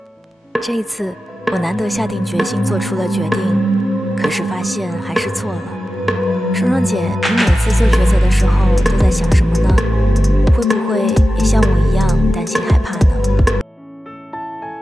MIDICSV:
0, 0, Header, 1, 4, 480
1, 0, Start_track
1, 0, Tempo, 461538
1, 90, Time_signature, 4, 2, 24, 8
1, 14155, End_track
2, 0, Start_track
2, 0, Title_t, "Ambient pad"
2, 0, Program_c, 0, 92
2, 85, Note_on_c, 0, 55, 76
2, 85, Note_on_c, 0, 60, 74
2, 86, Note_on_c, 0, 45, 80
2, 86, Note_on_c, 0, 71, 89
2, 1989, Note_off_c, 0, 71, 0
2, 2016, Note_on_c, 0, 72, 91
2, 3889, Note_off_c, 0, 55, 0
2, 3890, Note_off_c, 0, 45, 0
2, 3890, Note_off_c, 0, 60, 0
2, 3914, Note_off_c, 0, 72, 0
2, 3929, Note_on_c, 0, 54, 77
2, 3931, Note_on_c, 0, 71, 92
2, 3932, Note_on_c, 0, 43, 85
2, 7731, Note_off_c, 0, 54, 0
2, 7732, Note_off_c, 0, 71, 0
2, 7733, Note_off_c, 0, 43, 0
2, 7773, Note_on_c, 0, 72, 93
2, 7775, Note_on_c, 0, 57, 82
2, 7776, Note_on_c, 0, 71, 78
2, 7777, Note_on_c, 0, 67, 78
2, 9674, Note_off_c, 0, 71, 0
2, 9687, Note_on_c, 0, 69, 80
2, 11574, Note_off_c, 0, 57, 0
2, 11574, Note_off_c, 0, 72, 0
2, 11575, Note_off_c, 0, 67, 0
2, 11590, Note_off_c, 0, 69, 0
2, 11608, Note_on_c, 0, 55, 88
2, 11610, Note_on_c, 0, 66, 78
2, 11610, Note_on_c, 0, 71, 97
2, 13511, Note_off_c, 0, 66, 0
2, 13531, Note_on_c, 0, 67, 80
2, 14155, Note_off_c, 0, 55, 0
2, 14155, Note_off_c, 0, 67, 0
2, 14155, Note_off_c, 0, 71, 0
2, 14155, End_track
3, 0, Start_track
3, 0, Title_t, "Detuned saw bass"
3, 0, Program_c, 1, 39
3, 7769, Note_on_c, 1, 33, 97
3, 8488, Note_on_c, 1, 31, 99
3, 8503, Note_off_c, 1, 33, 0
3, 9125, Note_on_c, 1, 28, 77
3, 9141, Note_off_c, 1, 31, 0
3, 9680, Note_off_c, 1, 28, 0
3, 9690, Note_on_c, 1, 33, 94
3, 10410, Note_on_c, 1, 31, 99
3, 10425, Note_off_c, 1, 33, 0
3, 10879, Note_off_c, 1, 31, 0
3, 11611, Note_on_c, 1, 31, 99
3, 12329, Note_on_c, 1, 26, 99
3, 12345, Note_off_c, 1, 31, 0
3, 12799, Note_off_c, 1, 26, 0
3, 13531, Note_on_c, 1, 31, 96
3, 14155, Note_off_c, 1, 31, 0
3, 14155, End_track
4, 0, Start_track
4, 0, Title_t, "Drums"
4, 574, Note_on_c, 9, 37, 93
4, 678, Note_off_c, 9, 37, 0
4, 1531, Note_on_c, 9, 37, 97
4, 1635, Note_off_c, 9, 37, 0
4, 2491, Note_on_c, 9, 37, 98
4, 2595, Note_off_c, 9, 37, 0
4, 3451, Note_on_c, 9, 37, 100
4, 3555, Note_off_c, 9, 37, 0
4, 4410, Note_on_c, 9, 37, 99
4, 4514, Note_off_c, 9, 37, 0
4, 5368, Note_on_c, 9, 37, 105
4, 5472, Note_off_c, 9, 37, 0
4, 6326, Note_on_c, 9, 37, 102
4, 6430, Note_off_c, 9, 37, 0
4, 7528, Note_on_c, 9, 39, 77
4, 7632, Note_off_c, 9, 39, 0
4, 7683, Note_on_c, 9, 39, 93
4, 7769, Note_on_c, 9, 36, 109
4, 7770, Note_on_c, 9, 42, 52
4, 7787, Note_off_c, 9, 39, 0
4, 7873, Note_off_c, 9, 36, 0
4, 7874, Note_off_c, 9, 42, 0
4, 8009, Note_on_c, 9, 42, 57
4, 8113, Note_off_c, 9, 42, 0
4, 8250, Note_on_c, 9, 37, 99
4, 8250, Note_on_c, 9, 42, 55
4, 8354, Note_off_c, 9, 37, 0
4, 8354, Note_off_c, 9, 42, 0
4, 8646, Note_on_c, 9, 42, 29
4, 8732, Note_off_c, 9, 42, 0
4, 8732, Note_on_c, 9, 42, 53
4, 8836, Note_off_c, 9, 42, 0
4, 9126, Note_on_c, 9, 42, 56
4, 9211, Note_off_c, 9, 42, 0
4, 9211, Note_on_c, 9, 37, 102
4, 9211, Note_on_c, 9, 42, 56
4, 9315, Note_off_c, 9, 37, 0
4, 9315, Note_off_c, 9, 42, 0
4, 9364, Note_on_c, 9, 36, 100
4, 9468, Note_off_c, 9, 36, 0
4, 9608, Note_on_c, 9, 42, 31
4, 9688, Note_on_c, 9, 36, 115
4, 9690, Note_off_c, 9, 42, 0
4, 9690, Note_on_c, 9, 42, 54
4, 9792, Note_off_c, 9, 36, 0
4, 9794, Note_off_c, 9, 42, 0
4, 9931, Note_on_c, 9, 42, 58
4, 10035, Note_off_c, 9, 42, 0
4, 10084, Note_on_c, 9, 36, 60
4, 10170, Note_on_c, 9, 37, 105
4, 10170, Note_on_c, 9, 42, 52
4, 10188, Note_off_c, 9, 36, 0
4, 10274, Note_off_c, 9, 37, 0
4, 10274, Note_off_c, 9, 42, 0
4, 10566, Note_on_c, 9, 42, 31
4, 10651, Note_off_c, 9, 42, 0
4, 10651, Note_on_c, 9, 42, 58
4, 10755, Note_off_c, 9, 42, 0
4, 10890, Note_on_c, 9, 36, 101
4, 10994, Note_off_c, 9, 36, 0
4, 11048, Note_on_c, 9, 42, 55
4, 11132, Note_off_c, 9, 42, 0
4, 11132, Note_on_c, 9, 37, 108
4, 11132, Note_on_c, 9, 42, 56
4, 11236, Note_off_c, 9, 37, 0
4, 11236, Note_off_c, 9, 42, 0
4, 11530, Note_on_c, 9, 42, 32
4, 11610, Note_on_c, 9, 36, 109
4, 11615, Note_off_c, 9, 42, 0
4, 11615, Note_on_c, 9, 42, 51
4, 11714, Note_off_c, 9, 36, 0
4, 11719, Note_off_c, 9, 42, 0
4, 11853, Note_on_c, 9, 42, 56
4, 11957, Note_off_c, 9, 42, 0
4, 12092, Note_on_c, 9, 37, 103
4, 12092, Note_on_c, 9, 42, 55
4, 12196, Note_off_c, 9, 37, 0
4, 12196, Note_off_c, 9, 42, 0
4, 12487, Note_on_c, 9, 42, 30
4, 12573, Note_off_c, 9, 42, 0
4, 12573, Note_on_c, 9, 42, 51
4, 12677, Note_off_c, 9, 42, 0
4, 12967, Note_on_c, 9, 42, 57
4, 13054, Note_off_c, 9, 42, 0
4, 13054, Note_on_c, 9, 37, 105
4, 13054, Note_on_c, 9, 42, 55
4, 13158, Note_off_c, 9, 37, 0
4, 13158, Note_off_c, 9, 42, 0
4, 13205, Note_on_c, 9, 36, 106
4, 13309, Note_off_c, 9, 36, 0
4, 13448, Note_on_c, 9, 42, 31
4, 13530, Note_on_c, 9, 36, 112
4, 13532, Note_off_c, 9, 42, 0
4, 13532, Note_on_c, 9, 42, 48
4, 13634, Note_off_c, 9, 36, 0
4, 13636, Note_off_c, 9, 42, 0
4, 13772, Note_on_c, 9, 42, 53
4, 13876, Note_off_c, 9, 42, 0
4, 13926, Note_on_c, 9, 36, 61
4, 14010, Note_on_c, 9, 37, 100
4, 14010, Note_on_c, 9, 42, 51
4, 14030, Note_off_c, 9, 36, 0
4, 14114, Note_off_c, 9, 37, 0
4, 14114, Note_off_c, 9, 42, 0
4, 14155, End_track
0, 0, End_of_file